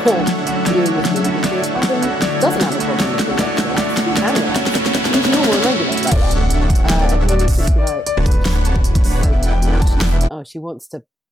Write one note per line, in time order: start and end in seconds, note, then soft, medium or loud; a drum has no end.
0.00 1.43 D3 medium
0.00 1.42 F#3 medium
0.00 0.43 A3 medium
0.00 0.35 D4 medium
0.00 0.45 E4 medium
0.00 0.46 F#4 medium
0.00 0.35 A4 medium
0.00 0.35 C#5 medium
0.00 0.44 C#5 medium
0.00 1.43 C#5 medium
0.00 0.35 E5 medium
0.00 0.35 F#5 medium
0.00 riser medium
0.08 closed hi-hat medium
0.18 0.35 F#5 medium
0.27 snare soft
0.27 closed hi-hat medium
0.38 0.64 D4 medium
0.38 0.64 A4 medium
0.38 0.64 C#5 medium
0.38 0.64 E5 medium
0.38 0.64 F#5 loud
0.44 0.63 A3 medium
0.44 0.64 C#4 medium
0.44 0.65 E4 medium
0.44 0.64 F#5 medium
0.44 closed hi-hat medium
0.49 0.66 F#4 medium
0.64 1.21 A3 medium
0.64 1.13 D4 medium
0.64 1.23 E4 medium
0.64 1.23 F#4 loud
0.64 1.13 A4 medium
0.64 1.22 C#5 medium
0.64 1.13 C#5 medium
0.64 0.83 D5 medium
0.64 1.13 E5 medium
0.64 1.13 F#5 medium
0.64 snare medium
0.64 closed hi-hat medium
0.86 closed hi-hat medium
0.96 1.12 F#5 medium
1.05 snare medium
1.05 closed hi-hat medium
1.16 1.42 D4 medium
1.16 1.42 A4 medium
1.16 1.42 C#5 medium
1.16 1.42 E5 medium
1.16 1.42 F#5 loud
1.16 closed hi-hat medium
1.22 1.41 A3 medium
1.22 1.42 C#4 medium
1.22 1.43 E4 medium
1.22 1.41 F#5 medium
1.22 closed hi-hat medium
1.26 1.44 F#4 medium
1.42 2.98 D3 medium
1.42 1.99 A3 medium
1.42 2.98 B3 medium
1.42 1.91 D4 medium
1.42 2.01 E4 medium
1.42 1.91 A4 medium
1.42 2.98 A4 medium
1.42 2.00 C#5 medium
1.42 1.91 C#5 medium
1.42 2.98 C#5 medium
1.42 1.61 D5 medium
1.42 1.91 E5 medium
1.42 1.91 F#5 medium
1.42 snare medium
1.42 closed hi-hat medium
1.46 2.01 F#4 loud
1.64 closed hi-hat medium
1.74 1.90 F#5 medium
1.83 snare medium
1.83 closed hi-hat medium
1.94 2.20 D4 medium
1.94 2.20 A4 medium
1.94 2.20 C#5 medium
1.94 2.20 E5 medium
1.94 2.20 F#5 loud
2.00 2.18 A3 medium
2.00 2.20 C#4 medium
2.00 2.20 E4 medium
2.00 2.21 F#4 medium
2.00 2.19 F#5 medium
2.00 closed hi-hat medium
2.20 2.77 A3 medium
2.20 2.69 D4 medium
2.20 2.78 E4 medium
2.20 2.79 F#4 loud
2.20 2.69 A4 medium
2.20 2.78 C#5 medium
2.20 2.69 C#5 medium
2.20 2.38 D5 loud
2.20 2.69 E5 medium
2.20 2.69 F#5 medium
2.20 snare medium
2.20 closed hi-hat medium
2.41 closed hi-hat medium
2.52 2.68 F#5 medium
2.61 snare medium
2.61 closed hi-hat medium
2.71 2.98 D4 medium
2.71 2.98 A4 medium
2.71 2.98 C#5 medium
2.71 2.98 E5 medium
2.71 2.98 F#5 loud
2.71 closed hi-hat medium
2.78 2.96 A3 medium
2.78 2.98 C#4 medium
2.78 2.99 E4 medium
2.78 2.99 F#4 medium
2.78 2.97 F#5 medium
2.78 closed hi-hat medium
2.98 4.54 G3 medium
2.98 3.35 A3 medium
2.98 3.37 D4 medium
2.98 5.70 E4 medium
2.98 3.38 E4 medium
2.98 3.38 F#4 loud
2.98 3.37 A4 medium
2.98 3.37 C#5 medium
2.98 3.17 D5 medium
2.98 3.37 E5 medium
2.98 3.37 F#5 medium
2.98 snare medium
2.98 closed hi-hat medium
3.19 snare medium
3.19 closed hi-hat medium
3.30 3.37 F#5 medium
3.36 3.74 A3 loud
3.36 3.76 D4 medium
3.36 3.77 E4 medium
3.36 3.76 A4 medium
3.36 3.76 C#5 medium
3.36 3.56 D5 loud
3.36 3.76 E5 medium
3.36 3.76 F#5 medium
3.36 snare medium
3.36 closed hi-hat medium
3.41 3.77 F#4 loud
3.58 snare medium
3.58 closed hi-hat medium
3.69 3.76 F#5 medium
3.76 4.13 A3 medium
3.76 4.15 D4 medium
3.76 4.16 E4 medium
3.76 4.15 A4 medium
3.76 4.15 C#5 medium
3.76 3.95 D5 loud
3.76 4.15 E5 medium
3.76 4.15 F#5 medium
3.76 snare medium
3.76 closed hi-hat medium
3.80 4.16 F#4 loud
3.97 snare medium
3.97 closed hi-hat medium
4.08 4.16 F#5 medium
4.15 4.52 A3 loud
4.15 4.54 D4 medium
4.15 4.55 E4 medium
4.15 4.55 F#4 loud
4.15 4.54 A4 medium
4.15 4.54 C#5 medium
4.15 4.33 D5 loud
4.15 4.54 E5 medium
4.15 4.54 F#5 medium
4.15 snare medium
4.15 closed hi-hat medium
4.28 closed hi-hat medium
4.36 snare medium
4.36 closed hi-hat medium
4.47 4.54 F#5 loud
4.54 5.71 F#3 medium
4.54 4.72 A3 medium
4.54 4.73 C#4 medium
4.54 4.74 C#4 medium
4.54 4.74 E4 medium
4.54 5.71 A4 medium
4.54 4.74 A4 medium
4.54 4.72 C#5 loud
4.54 4.74 C#5 medium
4.54 4.74 E5 medium
4.54 4.74 F#5 medium
4.54 snare medium
4.54 closed hi-hat medium
4.58 4.75 F#4 loud
4.66 snare medium
4.73 4.91 A3 loud
4.73 4.93 C#4 medium
4.73 4.94 E4 medium
4.73 4.94 F#4 loud
4.73 4.93 A4 medium
4.73 4.93 C#5 medium
4.73 4.92 C#5 loud
4.73 4.93 E5 medium
4.73 4.93 F#5 medium
4.73 snare loud
4.73 closed hi-hat medium
4.86 snare medium
4.92 5.11 A3 loud
4.92 5.12 C#4 medium
4.92 5.13 C#4 medium
4.92 5.13 E4 medium
4.92 5.13 A4 medium
4.92 5.13 C#5 medium
4.92 5.11 C#5 loud
4.92 5.13 E5 medium
4.92 5.13 F#5 medium
4.92 snare loud
4.92 closed hi-hat medium
4.96 5.14 F#4 loud
5.05 snare medium
5.12 5.30 A3 loud
5.12 5.32 C#4 medium
5.12 5.33 E4 medium
5.12 5.32 A4 medium
5.12 5.32 C#5 medium
5.12 5.31 C#5 loud
5.12 5.32 E5 medium
5.12 5.32 F#5 medium
5.12 snare loud
5.12 closed hi-hat medium
5.16 5.33 F#4 loud
5.25 snare medium
5.32 5.50 A3 loud
5.32 5.51 C#4 medium
5.32 5.52 C#4 medium
5.32 5.52 E4 medium
5.32 5.53 F#4 loud
5.32 5.52 A4 medium
5.32 5.50 C#5 loud
5.32 5.52 C#5 medium
5.32 5.52 E5 medium
5.32 5.52 F#5 medium
5.32 snare loud
5.32 closed hi-hat medium
5.44 snare loud
5.51 5.69 A3 loud
5.51 5.71 C#4 medium
5.51 5.72 E4 medium
5.51 5.71 A4 medium
5.51 5.71 C#5 medium
5.51 5.70 C#5 loud
5.51 5.71 E5 medium
5.51 5.71 F#5 medium
5.51 snare loud
5.51 closed hi-hat medium
5.55 5.72 F#4 loud
5.64 snare medium
5.71 5.89 A3 loud
5.71 5.90 C#4 medium
5.71 5.91 E4 medium
5.75 5.92 F#4 loud
5.90 6.09 A3 medium
5.90 6.10 C#4 medium
5.90 6.10 E4 medium
5.90 closed hi-hat medium
5.94 6.11 F#4 loud
5.94 closed hi-hat medium
6.03 closed hi-hat medium
6.07 closed hi-hat medium
6.11 6.59 D1 loud
6.11 6.59 D4 medium
6.11 6.59 A4 medium
6.11 6.59 C#5 medium
6.11 6.28 D5 loud
6.11 6.59 E5 medium
6.11 6.59 F#5 medium
6.11 kick loud
6.11 closed hi-hat medium
6.11 crash loud
6.11 impact medium
6.31 closed hi-hat medium
6.42 6.58 F#5 medium
6.50 closed hi-hat medium
6.61 6.88 D1 medium
6.61 6.87 D4 loud
6.61 6.87 A4 medium
6.61 6.87 C#5 medium
6.61 6.87 E5 medium
6.61 6.87 F#5 loud
6.70 6.87 F#5 medium
6.70 kick loud
6.70 closed hi-hat medium
6.75 closed hi-hat medium
6.89 7.65 D1 loud
6.89 7.66 D4 medium
6.89 7.66 A4 medium
6.89 7.66 C#5 medium
6.89 7.66 E5 medium
6.89 7.66 F#5 medium
6.89 snare loud
6.89 closed hi-hat medium
7.00 7.16 D5 medium
7.09 closed hi-hat medium
7.29 7.45 D5 medium
7.29 closed hi-hat medium
7.39 closed hi-hat medium
7.48 kick medium
7.48 open hi-hat loud
7.59 7.69 E5 medium
7.67 kick loud
7.67 closed hi-hat medium
7.78 7.94 D5 medium
7.87 closed hi-hat medium
8.06 8.18 D5 medium
8.06 closed hi-hat medium
8.17 8.44 D1 medium
8.17 8.26 D4 medium
8.17 8.26 B4 medium
8.17 8.26 C#5 medium
8.17 8.26 F#5 medium
8.17 8.26 A5 medium
8.26 9.16 B4 loud
8.26 kick loud
8.26 closed hi-hat medium
8.31 closed hi-hat medium
8.45 8.63 D1 loud
8.45 8.63 D4 medium
8.45 8.63 B4 medium
8.45 8.63 C#5 medium
8.45 8.63 F#5 medium
8.45 8.63 B5 loud
8.45 snare loud
8.45 closed hi-hat medium
8.65 8.93 D1 loud
8.65 8.76 D4 medium
8.65 8.76 B4 medium
8.65 8.76 C#5 medium
8.65 8.76 F#5 medium
8.65 8.76 A5 medium
8.65 closed hi-hat medium
8.76 kick medium
8.84 closed hi-hat medium
8.95 9.22 D1 loud
8.95 9.21 D4 medium
8.95 9.21 B4 medium
8.95 9.21 C#5 medium
8.95 9.21 F#5 medium
8.95 9.21 B5 loud
8.95 kick loud
8.95 closed hi-hat medium
9.04 open hi-hat medium
9.23 9.71 E1 loud
9.23 9.70 E4 medium
9.23 9.70 B4 medium
9.23 9.71 D5 medium
9.23 9.40 E5 loud
9.23 9.71 F#5 medium
9.23 9.70 G5 medium
9.23 kick loud
9.23 closed hi-hat medium
9.43 closed hi-hat medium
9.53 9.69 G5 medium
9.62 closed hi-hat medium
9.73 9.99 E1 medium
9.73 9.99 E4 loud
9.73 9.99 B4 medium
9.73 9.99 D5 medium
9.73 9.99 F#5 medium
9.73 9.99 G5 loud
9.81 9.98 A5 loud
9.81 kick loud
9.81 closed hi-hat soft
9.87 closed hi-hat medium
10.01 10.29 E1 loud
10.01 10.29 E4 medium
10.01 10.29 B4 medium
10.01 10.29 D5 medium
10.01 10.29 F#5 medium
10.01 10.29 G5 medium
10.01 snare loud
10.01 closed hi-hat medium
10.12 10.28 E5 medium
10.21 closed hi-hat medium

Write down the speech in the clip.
being with me because Adam doesn't have a problem with being able to relax. He can relax. He's normal and regular like that. Uh, and he'll just be like, "Oh, I'm just want to." Okay, now she's. Oh, she wants to